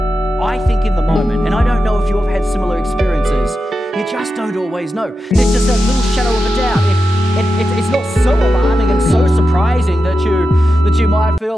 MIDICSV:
0, 0, Header, 1, 6, 480
1, 0, Start_track
1, 0, Tempo, 937500
1, 815, Time_signature, 4, 2, 24, 8
1, 5826, End_track
2, 0, Start_track
2, 0, Title_t, "Glass harmonica"
2, 0, Program_c, 0, 92
2, 0, Note_on_c, 0, 66, 61
2, 0, Note_on_c, 0, 74, 57
2, 0, Note_on_c, 0, 78, 62
2, 0, Note_on_c, 0, 88, 72
2, 554, Note_off_c, 0, 88, 0
2, 573, Note_on_c, 0, 86, 71
2, 1754, Note_off_c, 0, 66, 0
2, 1754, Note_off_c, 0, 74, 0
2, 1754, Note_off_c, 0, 78, 0
2, 1762, Note_off_c, 0, 86, 0
2, 2735, Note_on_c, 0, 88, 76
2, 2736, Note_on_c, 0, 57, 65
2, 2736, Note_on_c, 0, 66, 72
2, 2737, Note_on_c, 0, 80, 64
2, 4636, Note_off_c, 0, 57, 0
2, 4637, Note_off_c, 0, 80, 0
2, 4660, Note_on_c, 0, 62, 65
2, 4660, Note_on_c, 0, 83, 64
2, 5826, Note_off_c, 0, 62, 0
2, 5826, Note_off_c, 0, 66, 0
2, 5826, Note_off_c, 0, 83, 0
2, 5826, Note_off_c, 0, 88, 0
2, 5826, End_track
3, 0, Start_track
3, 0, Title_t, "Clean electric guitar"
3, 0, Program_c, 1, 27
3, 1533, Note_on_c, 1, 74, 70
3, 1536, Note_on_c, 1, 71, 57
3, 1657, Note_off_c, 1, 71, 0
3, 1657, Note_off_c, 1, 74, 0
3, 1663, Note_on_c, 1, 71, 77
3, 1667, Note_on_c, 1, 68, 68
3, 1892, Note_off_c, 1, 71, 0
3, 1894, Note_off_c, 1, 68, 0
3, 1904, Note_on_c, 1, 69, 78
3, 1906, Note_on_c, 1, 66, 69
3, 2009, Note_off_c, 1, 69, 0
3, 2010, Note_off_c, 1, 66, 0
3, 2012, Note_on_c, 1, 68, 77
3, 2016, Note_on_c, 1, 64, 69
3, 2136, Note_off_c, 1, 68, 0
3, 2138, Note_off_c, 1, 64, 0
3, 2144, Note_on_c, 1, 66, 70
3, 2147, Note_on_c, 1, 62, 64
3, 2714, Note_off_c, 1, 66, 0
3, 2715, Note_off_c, 1, 62, 0
3, 4066, Note_on_c, 1, 73, 77
3, 4070, Note_on_c, 1, 69, 65
3, 4170, Note_off_c, 1, 69, 0
3, 4170, Note_off_c, 1, 73, 0
3, 4177, Note_on_c, 1, 69, 78
3, 4180, Note_on_c, 1, 66, 70
3, 4299, Note_off_c, 1, 69, 0
3, 4301, Note_off_c, 1, 66, 0
3, 4306, Note_on_c, 1, 66, 78
3, 4638, Note_off_c, 1, 66, 0
3, 5826, End_track
4, 0, Start_track
4, 0, Title_t, "FM electric piano"
4, 0, Program_c, 2, 5
4, 0, Control_c, 2, 64, 127
4, 0, Note_on_c, 2, 52, 72
4, 0, Note_on_c, 2, 57, 64
4, 0, Note_on_c, 2, 62, 64
4, 0, Note_on_c, 2, 66, 82
4, 544, Note_off_c, 2, 52, 0
4, 550, Note_off_c, 2, 57, 0
4, 555, Note_on_c, 2, 52, 72
4, 557, Note_off_c, 2, 62, 0
4, 568, Note_on_c, 2, 56, 53
4, 579, Note_off_c, 2, 66, 0
4, 579, Note_on_c, 2, 62, 65
4, 592, Note_on_c, 2, 68, 82
4, 600, Note_on_c, 2, 57, 70
4, 607, Note_off_c, 2, 56, 0
4, 1745, Note_off_c, 2, 52, 0
4, 1756, Note_off_c, 2, 62, 0
4, 1763, Note_off_c, 2, 68, 0
4, 1767, Note_off_c, 2, 57, 0
4, 1781, Control_c, 2, 64, 0
4, 2717, Note_on_c, 2, 54, 77
4, 2728, Note_on_c, 2, 57, 72
4, 2741, Note_on_c, 2, 64, 69
4, 2754, Note_on_c, 2, 68, 88
4, 2845, Control_c, 2, 64, 127
4, 4158, Note_off_c, 2, 64, 0
4, 4164, Note_off_c, 2, 68, 0
4, 4177, Note_on_c, 2, 68, 62
4, 4180, Note_on_c, 2, 59, 52
4, 4299, Note_off_c, 2, 68, 0
4, 4300, Note_off_c, 2, 59, 0
4, 4306, Note_on_c, 2, 71, 69
4, 4410, Note_off_c, 2, 71, 0
4, 4417, Note_on_c, 2, 69, 70
4, 4420, Note_on_c, 2, 61, 59
4, 4539, Note_off_c, 2, 69, 0
4, 4541, Note_off_c, 2, 61, 0
4, 4547, Note_on_c, 2, 68, 66
4, 4551, Note_on_c, 2, 59, 54
4, 4625, Note_off_c, 2, 54, 0
4, 4631, Note_off_c, 2, 57, 0
4, 4636, Note_on_c, 2, 52, 77
4, 4643, Note_off_c, 2, 59, 0
4, 4649, Note_on_c, 2, 59, 72
4, 4660, Note_on_c, 2, 62, 72
4, 4661, Control_c, 2, 64, 0
4, 4673, Note_on_c, 2, 66, 89
4, 4752, Control_c, 2, 64, 127
4, 4774, Note_off_c, 2, 68, 0
4, 5826, Note_off_c, 2, 52, 0
4, 5826, Note_off_c, 2, 59, 0
4, 5826, Note_off_c, 2, 62, 0
4, 5826, Note_off_c, 2, 66, 0
4, 5826, End_track
5, 0, Start_track
5, 0, Title_t, "808-style bass"
5, 0, Program_c, 3, 38
5, 0, Note_on_c, 3, 28, 94
5, 315, Note_off_c, 3, 28, 0
5, 336, Note_on_c, 3, 28, 108
5, 796, Note_off_c, 3, 28, 0
5, 818, Note_on_c, 3, 28, 109
5, 1516, Note_off_c, 3, 28, 0
5, 1538, Note_on_c, 3, 28, 98
5, 1767, Note_off_c, 3, 28, 0
5, 2738, Note_on_c, 3, 30, 110
5, 3436, Note_off_c, 3, 30, 0
5, 3457, Note_on_c, 3, 42, 97
5, 4156, Note_off_c, 3, 42, 0
5, 4178, Note_on_c, 3, 33, 113
5, 4637, Note_off_c, 3, 33, 0
5, 4658, Note_on_c, 3, 38, 112
5, 5356, Note_off_c, 3, 38, 0
5, 5379, Note_on_c, 3, 38, 103
5, 5826, Note_off_c, 3, 38, 0
5, 5826, End_track
6, 0, Start_track
6, 0, Title_t, "Downlifter"
6, 0, Program_c, 4, 103
6, 2733, Note_on_c, 4, 60, 84
6, 5826, Note_off_c, 4, 60, 0
6, 5826, End_track
0, 0, End_of_file